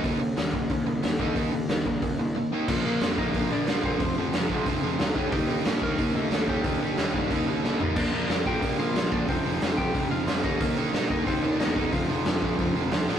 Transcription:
<<
  \new Staff \with { instrumentName = "Lead electric guitar" } { \time 4/4 \key ees \lydian \tempo 4 = 182 r1 | r1 | <bes bes'>4. <ees' ees''>4 <d' d''>4 <c' c''>8~ | <c' c''>4. r2 r8 |
<g g'>4. <bes bes'>4 <a a'>4 <g g'>8~ | <g g'>4. r2 r8 | <d' d''>4. <g' g''>4 <f' f''>4 <d' d''>8 | <c' c''>4. <g' g''>4 <f' f''>4 <ees' ees''>8 |
<bes bes'>4 r8 <ees' ees''>8 <c' c''>8. <d' d''>16 <ees' ees''>4 | <f' f''>2. r4 | }
  \new Staff \with { instrumentName = "Overdriven electric guitar" } { \clef bass \time 4/4 \key ees \lydian <ees bes ees'>8 <ees bes>8 <ees bes>8 <ees bes>8 <ees bes>8 <ees bes>8 <ees bes>8 <ees bes ees'>8 | <ees bes ees'>8 <ees bes>8 <ees bes>8 <ees bes>8 <ees bes>8 <ees bes>8 <ees bes>8 <ees bes ees'>8 | <bes, f bes>8 <bes, f bes>8 <bes, f bes>8 <bes, f bes>8 <bes, f bes>8 <bes, f bes>8 <bes, f bes>8 <bes, f bes>8 | <f, c f>8 <f, c f>8 <f, c f>8 <f, c f>8 <f, c f>8 <f, c f>8 <f, c f>8 <ees bes ees'>8 |
<ees bes ees'>8 <ees bes ees'>8 <ees bes ees'>8 <ees bes ees'>8 <ees bes ees'>8 <ees bes ees'>8 <ees bes ees'>8 <ees bes ees'>8 | <ees bes ees'>8 <ees bes ees'>8 <ees bes ees'>8 <ees bes ees'>8 <ees bes ees'>8 <ees bes ees'>8 <ees bes ees'>8 <ees bes ees'>8 | <bes, f bes>8 <bes, f bes>8 <bes, f bes>8 <bes, f bes>8 <bes, f bes>8 <bes, f bes>8 <bes, f bes>8 <bes, f bes>8 | <f, c f>8 <f, c f>8 <f, c f>8 <f, c f>8 <f, c f>8 <f, c f>8 <f, c f>8 <ees bes ees'>8 |
<ees bes ees'>8 <ees bes ees'>8 <ees bes ees'>8 <ees bes ees'>8 <ees bes ees'>8 <ees bes ees'>8 <ees bes ees'>8 <ees bes ees'>8 | <f, c f>8 <f, c f>8 <f, c f>8 <f, c f>8 <f, c f>8 <f, c f>8 <f, c f>8 <f, c f>8 | }
  \new Staff \with { instrumentName = "Overdriven electric guitar" } { \clef bass \time 4/4 \key ees \lydian <ees bes ees'>8 <ees bes>8 <ees bes>8 <ees bes>8 <ees bes>8 <ees bes>8 <ees bes>8 <ees bes ees'>8 | <ees bes ees'>8 <ees bes>8 <ees bes>8 <ees bes>8 <ees bes>8 <ees bes>8 <ees bes>8 <ees bes ees'>8 | <bes, f bes>8 <bes, f bes>8 <bes, f bes>8 <bes, f bes>8 <bes, f bes>8 <bes, f bes>8 <bes, f bes>8 <bes, f bes>8 | <f, c f>8 <f, c f>8 <f, c f>8 <f, c f>8 <f, c f>8 <f, c f>8 <f, c f>8 <ees bes ees'>8 |
<ees bes ees'>8 <ees bes ees'>8 <ees bes ees'>8 <ees bes ees'>8 <ees bes ees'>8 <ees bes ees'>8 <ees bes ees'>8 <ees bes ees'>8 | <ees bes ees'>8 <ees bes ees'>8 <ees bes ees'>8 <ees bes ees'>8 <ees bes ees'>8 <ees bes ees'>8 <ees bes ees'>8 <ees bes ees'>8 | <bes, f bes>8 <bes, f bes>8 <bes, f bes>8 <bes, f bes>8 <bes, f bes>8 <bes, f bes>8 <bes, f bes>8 <bes, f bes>8 | <f, c f>8 <f, c f>8 <f, c f>8 <f, c f>8 <f, c f>8 <f, c f>8 <f, c f>8 <ees bes ees'>8 |
<ees bes ees'>8 <ees bes ees'>8 <ees bes ees'>8 <ees bes ees'>8 <ees bes ees'>8 <ees bes ees'>8 <ees bes ees'>8 <ees bes ees'>8 | <f, c f>8 <f, c f>8 <f, c f>8 <f, c f>8 <f, c f>8 <f, c f>8 <f, c f>8 <f, c f>8 | }
  \new Staff \with { instrumentName = "Picked electric bass" } { \clef bass \time 4/4 \key ees \lydian ees,4 ees,8 bes,,8 ees,8 c,8 ees,8 ees,8 | ees,4 ees,8 bes,,8 ees,8 c,8 r4 | bes,,4 f,8 bes,,8 bes,,8 bes,,8 bes,,4 | f,,8 f,,8 f,,8 bes,,8 f,,8 f,,8 ees,8 ees,8 |
ees,4 bes,8 ees,8 ees,8 ees,8 ees,4 | ees,8 ees,8 ees,8 g,8 ees,8 ees,8 c,8 a,,8 | bes,,4 f,8 bes,,8 bes,,8 bes,,8 bes,,4 | f,,8 f,,8 f,,8 bes,,8 f,,8 f,,8 f,8 ees,8 |
ees,4 bes,8 ees,8 ees,8 ees,8 e,4 | f,,8 f,,8 f,,8 bes,,8 f,,8 f,,8 ees,8 a,,8 | }
  \new DrumStaff \with { instrumentName = "Drums" } \drummode { \time 4/4 <hho bd>4 <hho sn>8 bd8 <hho bd>4 <hho sn>8 bd8 | <hho bd>4 <hho sn>8 bd8 <hho bd>4 r4 | <cymc bd>4 <hho sn>8 bd8 <hho bd>4 <hho sn>8 bd8 | <hho bd>4 <hho sn>8 bd8 <hho bd>4 <hho sn>8 bd8 |
<hho bd>4 <hho sn>8 bd8 <hho bd>4 <hho sn>8 bd8 | <hho bd>4 <hho sn>8 bd8 <hho bd>4 sn8 tomfh8 | <cymc bd>4 <hho sn>8 bd8 <hho bd>4 <hho sn>8 bd8 | <hho bd>4 <hho sn>8 bd8 <hho bd>4 <hho sn>8 bd8 |
<hho bd>4 <hho sn>8 bd8 <hho bd>4 <hho sn>8 bd8 | <hho bd>4 <hho sn>8 bd8 <hho bd>4 <hho sn>8 sn8 | }
>>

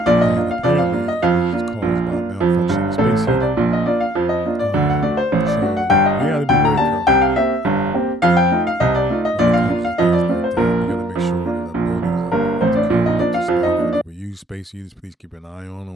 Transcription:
<<
  \new Staff \with { instrumentName = "Upright piano" } { \time 2/4 \key bes \major \tempo 4 = 103 d''16 ees''8 f''16 d''16 f''8 ees''16 | f''2~ | f''4 a'8 c''16 d''16~ | d''16 ees''16 d''16 f''8 ees''8 d''16~ |
d''16 fis''16 d''16 c''8 d''8 fis''16 | g''16 ees''16 f''8 g''16 bes''16 a''8 | g''16 f''16 e''8 r4 | f''16 g''8 f''16 ees''16 d''8 ees''16 |
d''16 f''8 f''16 ees''16 d''8 c''16 | bes'2~ | bes'4 <bes bes'>8 <c' c''>16 <d' d''>16~ | <d' d''>16 <ees' ees''>16 <d' d''>16 <f' f''>8 <ees' ees''>8 <d' d''>16 | }
  \new Staff \with { instrumentName = "Upright piano" } { \clef bass \time 2/4 \key bes \major <bes,, bes,>8 <bes d' f'>8 <f, f>8 <bes d' f'>8 | <f, f>8 <bes d' f'>8 <bes,, bes,>8 <bes d' f'>8 | <f, f>8 <g,, g,>8 <a,, a,>8 <c, c>8 | <bes,, bes,>8 <bes d' f'>8 <f, f>8 <bes d' f'>8 |
<d, d>8 <a d' fis'>8 <a,, a,>8 <a d' fis'>8 | <g,, g,>8 <bes d' g'>8 <d, d>8 <bes d' g'>8 | <c, c>8 <bes c' g'>8 <g,, g,>8 <bes c' g'>8 | <f, f>8 <a ees' f'>8 <c, c>8 <a ees' f'>8 |
<bes,, bes,>8 <bes d' f'>8 <f, f>8 <a c' f'>8 | <bes,, bes,>8 <bes d' f'>8 <f, f>8 <bes d' f'>8 | <bes,, bes,>8 <f,, f,>8 <g,, g,>8 <a,, a,>8 | <bes,, bes,>8 <f bes>8 <f, f>8 <f bes d'>8 | }
>>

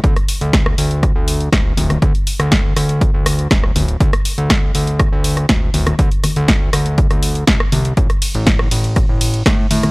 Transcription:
<<
  \new Staff \with { instrumentName = "Analog synth bass" } { \clef bass \time 4/4 \key d \dorian \tempo 4 = 121 d,16 r8 d,8. d,8. d,8. d,,8 d,,8 | d,16 r8 d,8. d,8. d,8. d,,8 d,,8 | d,16 r8 d,8. d,8. d,8. d,,8 d,,8 | d,16 r8 d,8. d,8. d,8. c,16 r16 c,8 |
a,,16 r8 a,,8. a,,8. a,,8. a,8 a,8 | }
  \new DrumStaff \with { instrumentName = "Drums" } \drummode { \time 4/4 <hh bd>16 <hh ss>16 hho16 hh16 <hh bd sn>16 ss16 hho16 hh16 <hh bd ss>8 hho16 hh16 <hh bd ss sn>8 <cgl hho>16 <cgl hh ss>16 | <hh bd>16 hh16 hho16 <hh ss>16 <hh bd sn>8 <hho ss>16 hh16 <hh bd>8 <hho ss>16 hh16 <hh bd sn>16 ss16 <cgl hho>16 hh16 | <hh bd>16 <hh ss>16 hho16 hh16 <hh bd ss sn>8 hho16 hh16 <hh bd ss>8 hho16 <hh ss>16 <hh bd sn>8 <cgl hho>16 <cgl hh ss>16 | <hh bd>16 hh16 <cgl hho ss>16 hh16 <hh bd sn>8 <hho ss>16 hh16 <hh bd>16 <hh ss>16 hho16 hh16 <hh bd sn>16 ss16 <cgl hho>16 hh16 |
<hh bd>16 <hh ss>16 <hho cymr>16 hh16 <hh bd sn>16 ss16 <hho cymr>16 hh16 <hh bd ss>8 <hho cymr>16 hh16 <hh bd ss sn>8 <cgl hho cymr>16 <cgl hh ss>16 | }
>>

